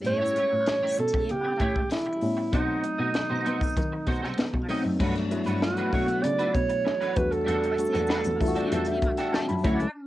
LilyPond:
<<
  \new Staff \with { instrumentName = "Alto saxophone" } { \time 4/4 \key e \dorian \tempo 4 = 97 cis''4. a'8 g'4 e'4 | dis'2. r4 | r4 fis'4 d''8 cis''4 b'16 a'16~ | a'2~ a'8. r4 r16 | }
  \new Staff \with { instrumentName = "Clean electric guitar" } { \time 4/4 \key e \dorian r16 <a e' g' cis''>16 <a e' g' cis''>16 r8 <a e' g' cis''>16 r4 <a e' g' cis''>16 r4 r16 | <a dis' fis' c''>8 r16 <a dis' fis' dis''>16 r16 <a dis' fis' c''>16 <a dis' fis' c''>16 r8. <a dis' fis' c''>16 <a dis' fis' c''>16 r8 <a dis' fis' dis''>16 r16 | <a d' fis' b'>16 r8 <a d' fis' b'>16 r16 <a d' fis' b'>16 <a d' fis' cis''>16 r8 <a d' fis' b'>16 r8. <a d' fis' b'>16 r8 | <g d' fis' a'>8 r16 <g d' fis' a'>16 <g d' fis' b'>16 r8 <g d' fis' a'>16 <g d' fis' a'>16 r8 <g d' fis' a'>16 r8 <a e' fis' cis''>16 r16 | }
  \new Staff \with { instrumentName = "Tine electric piano" } { \time 4/4 \key e \dorian r1 | r1 | r1 | r4. e''16 d''16 e''16 e''8 g''16 a''16 b''8. | }
  \new Staff \with { instrumentName = "Tine electric piano" } { \time 4/4 \key e \dorian <g b cis' e'>4 r2 r8 <g b cis' e'>8 | <fis a c' dis'>4. r2 <fis a c' dis'>8 | <fis a b d'>8 <fis a b e'>4 <fis a b fis'>4. r8 <g a d' fis'>8~ | <g a d' fis'>8 <g a d' fis'>4 <g a d' f' fis'>4. r8 <fis a cis' e'>8 | }
  \new Staff \with { instrumentName = "Cello" } { \clef bass \time 4/4 \key e \dorian a,8 r16 a,16 r8 b,8 cis8 a,8 r8 a,8 | b,8 r16 b,16 r16 b,16 b8 dis16 r16 b,16 c16 b16 b,16 r16 fis,16 | g,8 r16 g,16 r8 b,8 cis8 b,8 r8 e,8 | e,8 r16 e,16 r16 e,16 e8 e,8 r8. fis,16 d,16 cis,16 | }
  \new DrumStaff \with { instrumentName = "Drums" } \drummode { \time 4/4 hh8 hh8 <hh sn>8 hh16 bd16 hh8 <hh bd>16 bd16 <hh sn>8 hho8 | <hh bd>8 hh8 <hh sn>8 hh16 bd16 <hh bd>8 <hh bd>16 sn16 <hh sn>16 bd16 hho8 | <cymc bd>16 <hh sn>16 hh16 hh16 sn16 hh16 <hho bd>16 hh16 hh16 hh16 <hh bd>16 hh16 sn16 hh16 <hh bd>16 hh16 | hh16 hh16 hh16 hh16 sn16 hh16 <hho bd>16 hh16 hh16 hh16 <hh bd>16 <hh sn>16 sn16 hh16 <hh bd>16 hh16 | }
>>